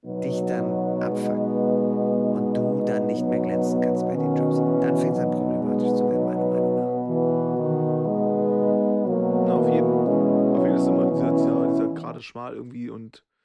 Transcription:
<<
  \new Staff \with { instrumentName = "French horn" } { \time 3/4 \key b \major \tempo 4 = 60 dis'2 dis'4~ | dis'4 fis'4 dis'4 | dis'8 r8 fis'4 dis'4 | fis'4 e'4 e'8 r8 | }
  \new Staff \with { instrumentName = "French horn" } { \time 3/4 \key b \major b2 b4~ | b4 cis'4 b4~ | b4. r8 b4 | ais4 cis'4 cis'8 r8 | }
  \new Staff \with { instrumentName = "French horn" } { \clef bass \time 3/4 \key b \major fis4 gis2 | fis4 dis8 e8 fis8 gis8 | fis8 r8 e8 dis8 gis4 | fis8 e8 gis8 fis8 e8 r8 | }
  \new Staff \with { instrumentName = "French horn" } { \clef bass \time 3/4 \key b \major b,2. | b,2.~ | b,2~ b,8 r8 | b,2~ b,8 r8 | }
>>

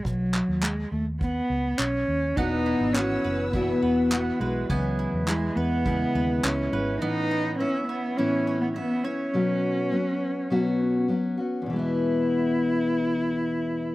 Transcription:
<<
  \new Staff \with { instrumentName = "String section" } { \time 4/4 \key e \major \tempo 4 = 103 r1 | <b' fis'' e'''>1 | r1 | r1 |
r1 | r1 | }
  \new Staff \with { instrumentName = "Mandolin" } { \time 4/4 \key e \major r1 | <b fis''>8 e'8 fis''8 b'8 e'8 b'8 fis''8 b'8 | <b gis''>8 e'8 gis''8 b'8 e'8 b'8 gis''8 b'8 | b8 e'8 e''8 cis''8 e'8 cis''8 e''8 cis''8 |
r1 | r1 | }
  \new Staff \with { instrumentName = "Cello" } { \time 4/4 \key e \major fis4 gis8 a8 b4 cis'4 | dis'4 cis'4 b8 b8 b8 gis8 | fis4 gis8 b4. cis'4 | dis'4 cis'8 b8 cis'8. b16 b8 cis'8~ |
cis'2. r4 | e'1 | }
  \new Staff \with { instrumentName = "Steel-string acoustic guitar" } { \time 4/4 \key e \major r1 | <e, b, e b fis'>4 <e b e' fis'>4 <e, b, e b e' fis'>4 <e b e' fis'>8 <e b e' fis'>8 | <cis e gis b e'>4 <e gis b e'>4 <cis e gis b e'>4 <e gis b e'>8 <gis b e'>8 | <a, e b cis'>4 <e b cis' e'>4 <a, e b cis' e'>4 <e b cis' e'>8 <b cis' e'>8 |
<b, fis b cis' fis'>4 <fis b cis' fis'>4 <b, fis b cis' fis'>4 <fis b cis' fis'>8 <b cis' fis'>8 | <e, b, e gis b e'>1 | }
  \new Staff \with { instrumentName = "Fingered electric bass" } { \clef bass \time 4/4 \key e \major b,,8. dis,8. dis,4 cis,8 b,,8 dis,8 | e,,8. gis,,8. fis,,4 e,,4 b,,8 | cis,8. e,8. e,4 dis,8 cis,8 gis,,8 | r1 |
r1 | r1 | }
  \new DrumStaff \with { instrumentName = "Drums" } \drummode { \time 4/4 bd8 hc8 hc4 bd4 hc4 | bd4 hc4 bd4 hc4 | bd4 hc4 bd4 hc4 | r4 r4 r4 r4 |
r4 r4 r4 r4 | r4 r4 r4 r4 | }
>>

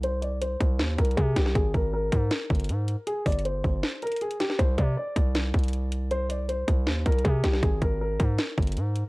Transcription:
<<
  \new Staff \with { instrumentName = "Grand piano" } { \time 4/4 \key aes \lydian \tempo 4 = 158 c''8 d''8 c''4. bes'8 aes'8 g'8 | aes'8 bes'8 bes'2. | aes'8 d''8 c''4. bes'8 aes'8 g'8 | c''8 d''8 d''2. |
c''8 d''8 c''4. bes'8 aes'8 g'8 | aes'8 bes'8 bes'2. | }
  \new Staff \with { instrumentName = "808-style bass" } { \clef bass \time 4/4 \key aes \lydian c,4. c,8 ees,8 c,8 c8 c,8 | aes,,8 aes,,4 aes,8 r8 g,,8 aes,8. r16 | r8 g,,4 g,,8 r2 | c,8 c8 r8 c,4 c,4.~ |
c,4. c,8 ees,8 c,8 c8 c,8 | aes,,8 aes,,4 aes,8 r8 g,,8 aes,8. r16 | }
  \new DrumStaff \with { instrumentName = "Drums" } \drummode { \time 4/4 hh8 hh8 hh8 <hh bd>8 \tuplet 3/2 { sn16 r16 r16 <hh bd>16 hh16 hh16 } <hh bd>8 <hh bd sn>16 sn16 | <hh bd>8 <hh bd>8 r8 <hh bd>8 <hh sn>8 <hh bd>32 hh32 hh32 hh32 hh8 hh8 | \tuplet 3/2 { hh16 r16 r16 <hh hho bd>16 hh16 hh16 } hh8 <hh bd>8 sn8 hh32 hh32 hh32 hh32 hh16 hh16 <hh sn>16 sn16 | <hh bd>8 <hh bd>8 r8 <hh bd>8 <hh sn>8 <hh bd>32 hh32 hh32 hh32 hh8 hh8 |
hh8 hh8 hh8 <hh bd>8 \tuplet 3/2 { sn16 r16 r16 <hh bd>16 hh16 hh16 } <hh bd>8 <hh bd sn>16 sn16 | <hh bd>8 <hh bd>8 r8 <hh bd>8 <hh sn>8 <hh bd>32 hh32 hh32 hh32 hh8 hh8 | }
>>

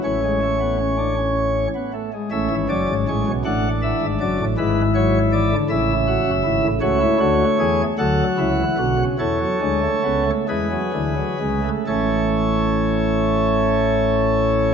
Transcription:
<<
  \new Staff \with { instrumentName = "Pipe organ" } { \time 6/8 \key a \major \tempo 4. = 52 << { cis''2~ cis''8 r8 | e''8 d''8 cis''8 fis''8 e''8 d''8 | b'8 cis''8 d''8 e''4. | cis''4. fis''4. |
cis''4. b'4. | <e cis' cis''>2. | } \\ { cis'2~ cis'8 r8 | cis'4. d'4. | e'4. e'8 fis'8 e'8 | fis'16 e'16 fis'8 gis'8 a'8 e'8 fis'8 |
a'4. gis'4. | a'2. | } >> }
  \new Staff \with { instrumentName = "Pipe organ" } { \clef bass \time 6/8 \key a \major << { e16 gis16 a16 b16 cis'16 d'16 cis'8. b16 a16 gis16 | a16 e16 fis8 gis8 a8 e8 fis8 | gis8 fis8 e16 d16 cis4. | a4. fis8. e16 d16 cis16 |
r16 fis16 gis16 a16 b16 a16 gis16 fis16 e16 fis16 gis16 a16 | a2. | } \\ { <a,, a,>2~ <a,, a,>8 r8 | <a,, a,>16 <gis,, gis,>16 <fis,, fis,>16 <gis,, gis,>16 <a,, a,>16 <b,, b,>16 <a,, a,>8. <gis,, gis,>16 <fis,, fis,>16 <a,, a,>16 | <gis,, gis,>4. <a,, a,>8. <fis,, fis,>16 <gis,, gis,>16 <a,, a,>16 | <cis, cis>8 <d, d>8 <e, e>8 <d, d>8 <cis, cis>8 <b,, b,>8 |
<e, e>8 <d, d>8 <cis, cis>8 <e, e>8 <d, d>8 <cis, cis>8 | <a,, a,>2. | } >> }
>>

